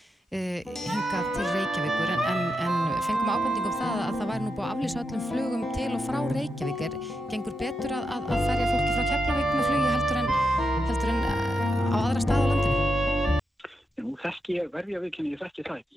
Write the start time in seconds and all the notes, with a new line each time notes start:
0.35 G2
0.67 B3
0.76 D4
0.86 D3 B4
1.16 B3
1.35 G2 F4 D5
1.65 D4
1.86 A2 D5
2.15 B2 E5
2.35 C3
2.66 C4 C5
2.84 E3
2.89 C5
3.16 A#3
3.35 G2 E4
3.65 C4
3.83 E3 A#3
4.13 C4
4.32 C3
4.63 C4
4.82 E3
5.12 A#3
5.30 G2 E4
5.62 C4
5.81 A#2
6.11 C3
6.30 D3
6.62 F#4
6.79 A3
7.10 C4
7.28 A2 F#4
7.60 F#4
7.79 A3 C4
8.09 F#4
8.28 G1 G2 D3 B3 D4 F4
8.32 F5
8.60 F4
8.78 D3
9.10 D4
9.28 D2 G2 D5
9.59 B3
9.77 D3
10.27 C2 C3 C5
10.58 E4 A#4
10.77 E3 A#4
11.09 C4
11.27 G2
11.59 A#3
11.78 A#2
12.08 A2
12.27 G1 G2 D3 B3 D4 F4 C#5
12.58 F4
12.78 D3
13.07 D4
13.26 D2 G2 D5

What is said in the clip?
hingað til Reykjavíkur. En, en, en fengum ábendingum það að það væri nú búið að aflýsa öllum flugum til og frá Reykjavík. Er gengur betur að, að, að ferja fólki frá Keflavík með flugi heldur en, heldur en á aðra stað á landinu? Nú þekki ég, verði að viðkynni, ég þekki það ekki.